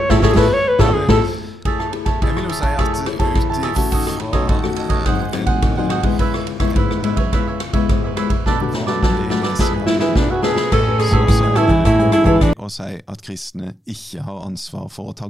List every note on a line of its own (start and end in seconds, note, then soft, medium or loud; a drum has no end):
0.00 0.13 C#5 loud
0.10 0.21 A2 medium
0.10 0.19 E4 loud
0.10 0.25 E4 medium
0.10 0.19 G#4 loud
0.10 0.19 A4 loud
0.10 0.19 A4 medium
0.10 0.19 C#5 medium
0.10 0.19 E5 loud
0.10 kick medium
0.10 snare medium
0.22 0.33 A2 loud
0.22 0.32 E4 loud
0.22 0.32 G#4 loud
0.22 0.39 G#4 loud
0.22 0.32 A4 loud
0.22 0.33 A4 medium
0.22 0.32 C#5 loud
0.22 0.33 E5 loud
0.22 kick medium
0.22 snare medium
0.34 0.47 A2 medium
0.34 0.46 E4 loud
0.34 0.46 G#4 loud
0.34 0.46 A4 medium
0.34 0.55 B4 medium
0.34 0.46 C#5 medium
0.34 0.46 E5 loud
0.34 kick medium
0.34 snare medium
0.54 0.70 C#5 loud
0.68 0.82 B4 medium
0.79 0.90 A2 loud
0.79 0.89 E4 loud
0.79 0.89 G#4 loud
0.79 0.89 A4 loud
0.79 0.89 A4 medium
0.79 0.95 A4 loud
0.79 0.89 C#5 medium
0.79 0.89 E5 loud
0.79 kick medium
0.79 snare medium
0.94 1.08 G#4 medium
1.09 1.19 A2 loud
1.09 1.18 E4 loud
1.09 1.18 G#4 loud
1.09 1.18 A4 medium
1.09 1.26 A4 medium
1.09 1.18 A4 loud
1.09 1.18 C#5 medium
1.09 1.18 E5 medium
1.09 kick medium
1.09 snare medium
1.65 2.19 A3 medium
1.65 1.89 E4 soft
1.65 1.78 G#4 medium
1.65 1.89 G#4 medium
1.65 1.79 C#5 medium
1.65 1.90 C#5 medium
1.65 1.79 E5 medium
1.65 1.78 A5 medium
1.65 kick medium
1.65 ride soft
1.79 1.92 C#5 soft
1.79 1.92 E5 soft
1.79 1.92 A5 soft
1.79 cross-stick medium
1.92 2.10 E4 medium
1.92 2.10 G#4 soft
1.92 2.10 C#5 medium
1.92 muted cavaquinho stroke soft
1.92 ride soft
2.05 2.21 C#5 soft
2.05 2.20 E5 medium
2.05 2.20 A5 medium
2.05 kick medium
2.05 cross-stick medium
2.05 ride soft
2.21 2.76 E3 medium
2.21 2.75 E4 medium
2.21 2.48 G#4 soft
2.21 2.75 G#4 medium
2.21 2.49 C#5 soft
2.21 2.75 C#5 medium
2.21 2.49 E5 soft
2.21 2.50 A5 soft
2.21 kick medium
2.21 ride soft
2.37 cross-stick medium
2.49 2.63 G#4 soft
2.49 2.63 C#5 soft
2.49 2.62 E5 soft
2.49 2.61 A5 medium
2.49 ride soft
2.62 2.78 C#5 medium
2.62 2.77 E5 medium
2.62 2.77 A5 medium
2.62 kick medium
2.62 ride soft
2.78 3.33 A3 medium
2.78 3.03 E4 medium
2.78 2.92 G#4 medium
2.78 3.03 G#4 soft
2.78 2.92 C#5 medium
2.78 3.04 C#5 medium
2.78 2.92 E5 medium
2.78 2.92 A5 medium
2.78 kick medium
2.78 cross-stick medium
2.78 ride soft
2.93 3.05 C#5 soft
2.93 3.06 E5 soft
2.93 3.06 A5 soft
3.06 3.16 E4 medium
3.06 3.16 G#4 soft
3.06 3.16 C#5 medium
3.06 muted cavaquinho stroke soft
3.06 cross-stick medium
3.06 ride soft
3.19 3.73 E4 medium
3.19 3.73 G#4 medium
3.19 3.73 C#5 medium
3.19 3.49 C#5 soft
3.19 3.48 E5 medium
3.19 3.48 A5 medium
3.19 kick medium
3.19 ride soft
3.35 3.90 E3 medium
3.35 kick medium
3.35 cross-stick medium
3.35 ride soft
3.50 3.62 C#5 soft
3.50 3.63 E5 soft
3.50 3.63 A5 soft
3.62 3.76 G#4 medium
3.62 3.76 C#5 medium
3.62 3.76 E5 medium
3.62 3.74 A5 medium
3.62 cross-stick medium
3.62 ride soft
3.76 4.16 A3 medium
3.76 4.16 C#4 medium
3.76 4.16 F#4 medium
3.76 3.91 C#5 soft
3.76 3.91 E5 soft
3.76 3.90 A5 soft
3.76 kick medium
3.76 ride soft
3.92 4.47 D#3 medium
3.92 4.05 F#4 medium
3.92 4.06 A4 medium
3.92 4.06 C#5 medium
3.92 4.05 D#5 medium
3.92 kick medium
3.92 ride soft
4.06 4.18 A4 soft
4.06 4.19 C#5 soft
4.06 4.19 D#5 soft
4.06 cross-stick medium
4.19 muted cavaquinho stroke soft
4.19 ride soft
4.33 4.58 A3 medium
4.33 4.58 C#4 medium
4.33 4.58 F#4 medium
4.33 4.48 A4 medium
4.33 4.48 C#5 medium
4.33 4.47 D#5 medium
4.33 kick medium
4.33 cross-stick medium
4.33 ride soft
4.48 5.03 D#3 medium
4.48 4.74 F#4 soft
4.48 4.75 A4 soft
4.48 4.76 C#5 soft
4.48 4.77 D#5 medium
4.48 kick medium
4.48 ride soft
4.64 5.02 A3 medium
4.64 5.02 C#4 medium
4.64 5.02 F#4 medium
4.64 cross-stick medium
4.76 4.90 F#4 soft
4.76 4.90 A4 soft
4.76 4.89 C#5 medium
4.76 4.88 D#5 medium
4.76 ride soft
4.89 5.05 A4 medium
4.89 5.04 C#5 medium
4.89 5.04 D#5 medium
4.89 kick medium
4.89 ride soft
5.05 5.60 G#2 medium
5.05 5.23 F#3 medium
5.05 5.23 C4 medium
5.05 5.23 D#4 medium
5.05 5.19 F#4 medium
5.05 5.19 G#4 medium
5.05 5.19 C5 medium
5.05 5.19 F#5 medium
5.05 kick medium
5.05 cross-stick medium
5.05 ride soft
5.20 5.33 G#4 soft
5.20 5.33 C5 soft
5.20 5.33 F#5 soft
5.33 5.72 F#3 medium
5.33 5.72 C4 medium
5.33 5.72 D#4 medium
5.33 muted cavaquinho stroke soft
5.33 cross-stick medium
5.33 ride soft
5.46 5.76 G#4 soft
5.46 5.75 C5 medium
5.46 5.75 F#5 medium
5.46 kick medium
5.46 ride soft
5.62 6.17 D#3 medium
5.62 kick medium
5.62 cross-stick medium
5.62 ride soft
5.77 6.01 F#3 medium
5.77 6.01 C4 medium
5.77 6.02 D#4 medium
5.77 5.89 G#4 soft
5.77 5.90 C5 soft
5.77 5.90 F#5 soft
5.89 6.03 F#4 medium
5.89 6.04 G#4 medium
5.89 6.03 C5 medium
5.89 6.02 F#5 medium
5.89 cross-stick medium
5.89 ride soft
6.03 6.57 G#3 medium
6.03 6.57 B3 medium
6.03 6.57 E4 medium
6.03 6.18 G#4 soft
6.03 6.18 C5 soft
6.03 6.17 F#5 soft
6.03 kick medium
6.03 ride soft
6.19 6.73 C#3 medium
6.19 6.32 E4 medium
6.19 6.33 B4 medium
6.19 6.33 C#5 medium
6.19 6.33 E5 medium
6.19 kick medium
6.19 ride soft
6.34 6.46 B4 soft
6.34 6.46 C#5 soft
6.34 6.47 E5 soft
6.34 cross-stick medium
6.47 muted cavaquinho stroke soft
6.47 ride soft
6.60 6.99 G#3 medium
6.60 6.99 B3 medium
6.60 6.99 E4 medium
6.60 6.75 B4 medium
6.60 6.74 C#5 soft
6.60 6.74 E5 medium
6.60 kick medium
6.60 cross-stick medium
6.60 ride soft
6.76 7.30 G#2 medium
6.76 7.02 E4 soft
6.76 7.03 B4 soft
6.76 7.04 C#5 medium
6.76 7.04 E5 medium
6.76 kick medium
6.76 ride soft
6.91 cross-stick medium
7.03 7.21 G#3 medium
7.03 7.21 B3 soft
7.03 7.17 E4 soft
7.03 7.21 E4 medium
7.03 7.18 B4 soft
7.03 7.16 C#5 medium
7.03 7.15 E5 soft
7.03 ride soft
7.16 7.32 B4 soft
7.16 7.31 C#5 medium
7.16 7.31 E5 medium
7.16 kick medium
7.16 ride soft
7.32 7.87 C#3 medium
7.32 7.59 G#3 soft
7.32 7.60 B3 soft
7.32 7.46 E4 medium
7.32 7.60 E4 medium
7.32 7.46 B4 medium
7.32 7.47 C#5 medium
7.32 7.46 E5 medium
7.32 kick medium
7.32 cross-stick medium
7.32 ride soft
7.47 7.60 B4 soft
7.47 7.60 C#5 soft
7.47 7.60 E5 soft
7.60 muted cavaquinho stroke soft
7.60 cross-stick medium
7.60 ride soft
7.73 8.12 G#3 medium
7.73 8.12 B3 medium
7.73 8.13 E4 medium
7.73 8.03 B4 medium
7.73 8.02 C#5 medium
7.73 8.02 E5 medium
7.73 kick medium
7.73 ride soft
7.89 8.43 G#2 medium
7.89 kick medium
7.89 cross-stick medium
7.89 ride soft
8.04 8.16 B4 soft
8.04 8.17 C#5 soft
8.04 8.17 E5 soft
8.16 8.34 G#3 medium
8.16 8.35 B3 medium
8.16 8.30 E4 medium
8.16 8.35 E4 medium
8.16 8.30 B4 medium
8.16 8.30 C#5 medium
8.16 8.28 E5 medium
8.16 cross-stick medium
8.16 ride soft
8.30 8.45 B4 soft
8.30 8.44 C#5 soft
8.30 8.44 E5 soft
8.30 kick medium
8.30 ride soft
8.46 9.00 B2 medium
8.46 8.55 A3 soft
8.46 8.59 D4 medium
8.46 8.55 D4 medium
8.46 8.55 F#4 medium
8.46 8.59 A4 medium
8.46 8.60 B4 medium
8.46 8.60 D5 medium
8.46 kick medium
8.46 snare soft
8.61 8.84 A3 medium
8.61 8.85 D4 medium
8.61 8.85 F#4 medium
8.61 8.73 A4 soft
8.61 8.73 B4 soft
8.61 8.74 D5 soft
8.73 muted cavaquinho stroke soft
8.73 snare soft
8.87 9.26 A3 medium
8.87 9.26 D4 medium
8.87 9.26 F#4 medium
8.87 9.02 A4 medium
8.87 9.01 B4 medium
8.87 9.01 D5 medium
8.87 snare soft
9.02 9.57 F#3 medium
9.02 9.28 D4 soft
9.02 9.29 A4 soft
9.02 9.30 B4 medium
9.02 9.30 D5 medium
9.02 kick medium
9.02 snare soft
9.29 9.48 A3 soft
9.29 9.43 D4 soft
9.29 9.48 D4 soft
9.29 9.48 F#4 medium
9.29 9.44 A4 soft
9.29 9.43 B4 soft
9.29 9.42 D5 medium
9.29 snare soft
9.43 9.58 A4 soft
9.43 9.58 B4 medium
9.43 9.57 D5 medium
9.43 snare soft
9.59 10.13 E3 medium
9.59 9.72 D4 medium
9.59 9.97 D4 medium
9.59 9.72 G#4 medium
9.59 9.97 G#4 medium
9.59 9.98 B4 medium
9.59 9.73 B4 medium
9.59 9.72 E5 medium
9.59 kick medium
9.59 snare medium
9.74 9.86 G#4 soft
9.74 9.86 B4 soft
9.74 9.87 E5 soft
9.86 9.99 E4 medium
9.86 muted cavaquinho stroke soft
9.86 snare medium
9.99 10.39 D4 medium
9.99 10.17 E4 medium
9.99 10.39 G#4 medium
9.99 10.29 G#4 medium
9.99 10.28 B4 medium
9.99 10.39 B4 medium
9.99 10.28 E5 medium
9.99 snare soft
10.15 10.69 B2 medium
10.15 10.32 D4 medium
10.15 kick medium
10.15 snare medium
10.30 10.42 F#4 medium
10.30 10.42 G#4 soft
10.30 10.43 B4 soft
10.30 10.43 E5 soft
10.42 10.56 D4 medium
10.42 10.62 D4 soft
10.42 10.70 G#4 medium
10.42 10.57 G#4 medium
10.42 10.62 G#4 soft
10.42 10.62 B4 medium
10.42 10.56 B4 medium
10.42 10.55 E5 medium
10.42 snare medium
10.56 10.71 B4 soft
10.56 10.70 E5 soft
10.56 snare medium
10.72 11.08 A2 medium
10.72 11.26 A3 medium
10.72 10.82 C#4 medium
10.72 10.82 G#4 medium
10.72 10.98 A4 medium
10.72 11.01 A4 loud
10.72 10.82 B4 medium
10.72 10.99 C#5 medium
10.72 10.99 E5 medium
10.72 11.00 G#5 medium
10.72 kick medium
10.72 cross-stick medium
10.72 crash medium
10.87 11.10 C#4 medium
10.87 11.11 G#4 medium
10.87 11.11 B4 medium
10.99 11.58 G#4 medium
10.99 11.11 A4 soft
10.99 11.11 C#5 medium
10.99 11.12 E5 soft
10.99 11.12 G#5 medium
10.99 cross-stick medium
10.99 closed hi-hat soft
11.11 11.24 A2 medium
11.11 11.52 C#4 medium
11.11 11.52 G#4 medium
11.11 11.22 A4 medium
11.11 11.52 B4 medium
11.11 11.23 C#5 medium
11.11 11.23 E5 medium
11.11 11.23 G#5 medium
11.11 kick medium
11.11 closed hi-hat soft
11.28 11.65 A2 medium
11.28 11.83 E3 medium
11.28 kick medium
11.28 cross-stick medium
11.28 closed hi-hat medium
11.43 11.55 C#5 soft
11.43 11.56 E5 soft
11.43 11.56 G#5 soft
11.43 closed hi-hat soft
11.55 11.83 C#4 soft
11.55 11.85 E4 medium
11.55 11.83 G#4 medium
11.55 11.69 A4 medium
11.55 11.84 B4 medium
11.55 11.70 C#5 medium
11.55 11.69 E5 medium
11.55 11.68 G#5 medium
11.55 cross-stick medium
11.55 closed hi-hat soft
11.68 11.81 E3 medium
11.68 11.84 C#5 soft
11.68 11.84 E5 soft
11.68 11.83 G#5 soft
11.68 kick medium
11.68 closed hi-hat soft
11.85 12.09 A2 loud
11.85 12.39 A3 medium
11.85 12.12 E4 medium
11.85 11.98 A4 medium
11.85 11.98 C#5 medium
11.85 11.99 E5 medium
11.85 11.98 G#5 medium
11.85 kick medium
11.85 cross-stick medium
11.85 closed hi-hat medium
11.99 12.24 C#4 medium
11.99 12.24 G#4 medium
11.99 12.24 B4 medium
11.99 12.11 C#5 soft
11.99 12.12 E5 soft
11.99 12.12 G#5 soft
11.99 closed hi-hat soft
12.12 12.26 E4 medium
12.12 12.24 A4 soft
12.12 12.24 C#5 soft
12.12 12.25 E5 medium
12.12 12.25 G#5 medium
12.12 cross-stick medium
12.12 closed hi-hat soft
12.24 12.38 E3 medium
12.24 12.53 C#4 medium
12.24 12.44 E4 medium
12.24 12.53 G#4 medium
12.24 12.35 A4 medium
12.24 12.53 B4 medium
12.24 12.36 C#5 medium
12.24 12.36 E5 medium
12.24 12.36 G#5 medium
12.24 kick medium
12.24 closed hi-hat soft
12.41 12.53 E3 medium
12.41 12.53 D4 medium
12.41 kick medium
12.41 cross-stick medium
12.41 closed hi-hat medium